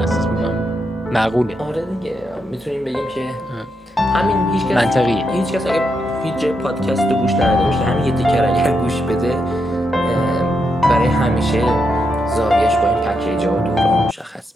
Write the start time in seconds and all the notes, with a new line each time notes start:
Already playing: E2 G#3 B3 E4 B4 D5
0.01 A1
0.08 A3 C4 E4 B4
1.06 A4
2.95 C5
3.97 C2 A5
4.21 G2
4.44 G3
4.64 C4
4.84 E4 G5
5.07 G4
5.28 C5
5.50 G4
5.69 C5 E5
5.93 G4
6.15 E4
6.36 C4
6.57 G3
6.79 G2
6.98 G3 F5
7.22 G2
7.41 F1 F2 G5
7.65 C3
7.86 F3
8.07 C4
8.25 A4 F5
8.47 F4
8.66 A4
8.87 C4
9.08 A4
9.29 F4
9.51 A4
9.72 C4
9.93 F3 C5
10.15 C3
10.40 F3
10.62 C3
10.83 D2 B5
11.06 A2
11.28 F3
11.49 D4
11.63 B5
11.68 A4 A5
11.89 F4
12.10 D5
12.32 F4
12.51 D5 F5
12.73 F4
12.95 A4
13.16 D4
13.38 F3
13.58 A2
13.77 F3 G5
13.98 A2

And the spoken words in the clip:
است. میگم معقوله. آره دیگه. می‌تونیم بگیم که همین هیچ کس منطقیه. هیچ کس اگه هیچ پادکست رو گوش نداده باشه همین یه تیکر اگر گوش بده برای همیشه زاویش با این پکیج ها و دوره ها مشخص